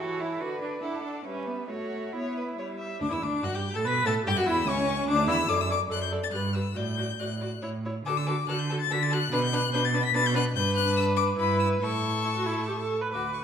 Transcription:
0.00 E3 F#4 A4 C#5
0.20 E4
0.40 D3 F#4 B4 D5
0.62 D4
0.82 D4 E4 A4 F#5
1.03 D4
1.25 G3 C#4 B4 E5
1.47 B3
1.69 A3 F#4 C#5 E5
2.14 B3 E4 C#5
2.37 B4
2.58 G3 C#5
2.78 E5
3.01 D2 D4 D6
3.11 E2 E4 E6
3.22 D2 D4 D6
3.43 F#2 F#4 F#6
3.54 G2 G4 G6
3.75 A2 A4 A6
3.85 B2 B4 B6
4.05 A2 A4 A6
4.25 G2 G4 G6
4.36 F#2 F#4 F#6
4.46 E2 E4 E6
4.66 C#2 C#4 C#6
5.07 D2 D4 D6
5.28 E2 E4 E6
5.48 F#2 A4 D5 D6
5.61 E6
5.69 A4 D5 D6
5.90 F#2 A4 D5 F#6
6.02 G6
6.12 A4 D5
6.24 A6
6.32 G2 G4 B4 F#6
6.54 G4 B4 E6
6.74 A2 F#4 D5 G6
6.97 F#4 D5
7.19 A2 F#4 D5 F#6
7.40 F#4 D5
7.62 A2 E4 C#5
7.85 E4 C#5
8.06 D3 F#4 A4 D6
8.17 E6
8.27 F#4 A4 D6
8.48 D3 F#4 A4 F#6
8.59 G6
8.70 F#4 A4
8.81 A6
8.90 D3 F#4 A4 B6
9.03 A6
9.10 F#4 A4 F#6
9.32 B2 D4 B4 F#6
9.44 G6
9.52 D4 B4 F#6
9.72 B2 D4 B4 G6
9.85 A6
9.94 D4 B4
10.05 B6
10.14 B2 D4 B4 A6
10.26 G6
10.34 D4 B4 F#6
10.55 G2 D4 B4 G6
10.77 F#6
10.97 E6
11.16 D6
11.37 G2 E4 B4 B5
11.60 E6
11.82 A2 E4 A4 C#6
12.25 E4
12.35 F#4
12.45 E4
12.67 G4
12.80 A4
13.01 B4
13.12 D2 F#4 B4 D6
13.34 C#6

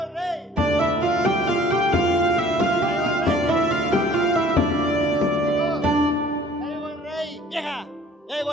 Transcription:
0.57 D2 D4 D5, frame drum
0.79 E4 E5, frame drum
1.02 F4 F5, frame drum
1.25 G4 G5, frame drum
1.48 F4 F5
1.71 G4 G5, frame drum
1.93 F4 F5, frame drum
2.16 frame drum
2.37 E4 E5, frame drum
2.60 F4 F5, frame drum
2.82 G4
3.04 F4 F5, frame drum
3.27 D4 D5, frame drum
3.44 F4
3.49 E4 E5, frame drum
3.71 F4 F5, frame drum
3.93 G4 G5, frame drum
4.14 F4 F5
4.36 E4 E5, frame drum
4.49 E5
4.57 D4 D5, frame drum
4.79 frame drum
5.21 frame drum
5.43 frame drum
5.83 D4 D5, frame drum

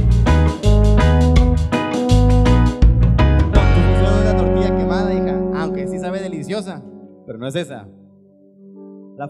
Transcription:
Already playing: A#1 G#3
0.11 closed hi-hat
0.26 D#2 B3 D#4 G#4 B4, closed hi-hat, low bongo
0.47 muted clean electric guitar stroke, closed hi-hat, high bongo
0.63 G#1 G#3, closed hi-hat
0.84 closed hi-hat
0.98 B3 D#4 G#4 B4, closed hi-hat
1.02 D#2
1.21 closed hi-hat
1.36 B3, kick, cross-stick, closed hi-hat
1.57 closed hi-hat
1.72 B3 D#4 G#4 B4, closed hi-hat, low bongo
1.93 closed hi-hat, high bongo
2.09 G#1, closed hi-hat
2.30 muted clean electric guitar stroke, closed hi-hat
2.45 A#1 B3 D#4 G#4 B4, closed hi-hat
2.66 closed hi-hat
2.82 A#1, kick, high tom, high bongo
3.03 mid tom
3.19 C#2 B3 D#4 G#4 B4, mid tom, low bongo
3.39 muted clean electric guitar stroke, floor tom, high bongo
3.53 F#1 F#3 G#3 C#4 F#4 G#4 A#4, kick, crash, high bongo
3.58 A#4

